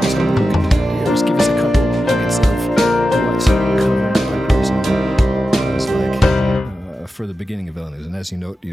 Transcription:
Already playing: G3 C4 D#4 G4 D#5 C6
0.01 C2 C3 D#3 G3 C4 G4, snare, tambourine
0.20 high tom
0.36 G#1 G3 C4 G4, mid tom
0.54 floor tom
0.70 A#1 A#2 D3 A#3 D4 F4 D5 A#5, kick, closed hi-hat
1.05 F3 A#3 D4 F4, closed hi-hat
1.39 A#1 D3 A#3 D4 F4 D5, snare, closed hi-hat, tambourine
1.73 A#1 A#3 D4 F4, kick, closed hi-hat
1.92 snare
2.07 A#1 A#2 D3 A#3 C4 D4 F4 C5, closed hi-hat
2.43 A#1 A#3 D4 F4, kick, closed hi-hat
2.76 A#1 D3 A#3 D4 F4 A#4, snare, closed hi-hat, tambourine
3.11 A#1 A#3 C4 D4 F4 C5, closed hi-hat
3.46 C2 C3 D#3 G3 C4 D#4 G4 D#5 C6, kick, closed hi-hat
3.81 G3 C4 G4, closed hi-hat
4.15 C2 D#3 G3 C4 G4, snare, closed hi-hat, tambourine
4.49 C2 G3 C4 G4, kick, closed hi-hat
4.84 C2 C3 D#3 G3 C4 G4, closed hi-hat
5.18 C2 G3 C4 G4, kick, closed hi-hat
5.53 C2 D#3 G3 C4 G4, snare, closed hi-hat, tambourine
5.87 C2 G3 C4 G4, closed hi-hat
6.22 C2 C3 D#3 G3 C4 D#4 G4 C5 G5, kick, floor tom, tambourine, crash

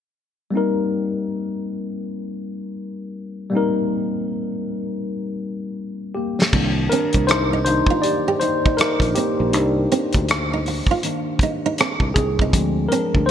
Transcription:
0.51 G3 A#3 C4
0.56 D#4 A#4
3.50 G3 A#3 C4
3.55 D#4 A#4
6.15 A#3 G4
6.42 snare
6.53 C2 D#3 A#3 D4, kick, crash
6.89 C4 D4 A#4, closed hi-hat
7.13 C2, kick, closed hi-hat
7.27 D#4 C5, cross-stick, closed hi-hat
7.53 D#4
7.65 D#3 A#3 D4 D#4 C5, muted nylon-string guitar stroke, closed hi-hat
7.87 F4, kick
8.02 G4 D5, closed hi-hat
8.28 G4
8.40 D#4 C5, muted nylon-string guitar stroke, closed hi-hat
8.66 D#4, kick
8.77 D#4 A#4, muted fretless electric bass stroke, cross-stick, closed hi-hat
9.00 A#1, kick, closed hi-hat
9.15 A#3 C4 G4, closed hi-hat
9.40 A#1
9.52 C2 A#3 D4 D#4, closed hi-hat
9.92 C4, closed hi-hat
10.13 D2, kick, closed hi-hat
10.29 cross-stick, closed hi-hat
10.53 D#4
10.66 muted nylon-string guitar stroke, open hi-hat
10.87 kick
10.91 F4
11.03 D#3 A#3 D4, muted nylon-string guitar stroke, closed hi-hat
11.39 D#4, kick, closed hi-hat
11.66 D#4
11.78 C4, cross-stick, closed hi-hat
12.00 C2, kick
12.14 C2 C4 G#4, muted nylon-string guitar stroke, kick, closed hi-hat
12.39 D#4, kick
12.52 D2 F3 G#3 C4, kick, closed hi-hat
12.89 C4 D4 A#4, closed hi-hat
13.15 D2, kick
13.26 C5

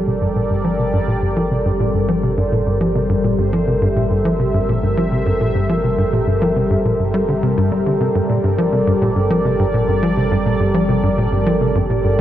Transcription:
Already playing: G1 G3 C4 G4 A4 A#4 C5 D5
0.07 C3
0.21 G2
0.36 A#2
0.50 G2
0.64 F3
0.79 C3
0.93 G2
1.08 A#2
1.22 G2
1.37 F3
1.51 C3
1.66 G2
1.80 A#2
1.95 G2
2.09 F3
2.23 C3
2.38 G2
2.52 A#2
2.66 G2
2.81 F3
2.95 C3
3.09 G2
3.24 A#2
3.38 G2 E5
3.53 F3
3.67 C3
3.82 G2
3.96 A#2
4.11 G2
4.25 F3
4.39 C3
4.54 G2
4.68 A#2
4.83 G2
4.97 F3
5.12 C3
5.26 G2
5.40 A#2
5.55 G2
5.69 F3
5.84 C3
5.98 G2
6.13 A#2
6.27 G2
6.42 F3
6.56 C3
6.70 G2
6.85 A#2
7.00 G2
7.14 G3
7.28 D3
7.43 C3
7.57 G2
7.72 G3
7.86 D3
8.00 G1 C3 D5
8.15 G2
8.29 A#2
8.44 G2
8.58 F3
8.73 C3
8.87 G2
9.02 A#2
9.16 G2
9.30 F3
9.45 C3
9.59 G2
9.74 A#2
9.88 G2
10.03 F3
10.17 C3
10.31 G2
10.46 A#2
10.60 G2
10.75 F3
10.89 C3
11.03 G2
11.18 A#2
11.32 G2
11.47 F3
11.61 C3
11.75 G2
11.90 A#2
12.04 G2

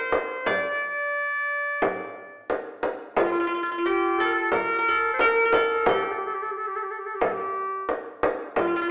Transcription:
Already playing: A#4 C5
0.12 frame drum
0.46 D5, frame drum
1.82 frame drum
2.50 frame drum
2.83 frame drum
3.16 F4, frame drum
3.25 F4
3.32 F4
3.40 F4
3.47 F4
3.54 F4
3.63 F4
3.72 F4
3.78 F4
3.86 G4
4.18 A4
4.25 A#4
4.32 A4
4.52 A#4, frame drum
4.79 A#4
4.88 A4
5.14 C5
5.19 A#4, frame drum
5.45 A#4
5.53 A4, frame drum
5.86 G4, frame drum
5.95 A4
6.04 G4
6.11 A4
6.18 G4
6.27 A4
6.34 G4
6.43 A4
6.52 G4
6.57 A4
6.67 G4
6.76 A4
6.83 G4
6.91 A4
6.99 G4
7.06 A4
7.15 G4
7.21 A4, frame drum
7.32 G4
7.89 frame drum
8.23 frame drum
8.56 F4, frame drum
8.67 F4
8.76 F4
8.82 F4

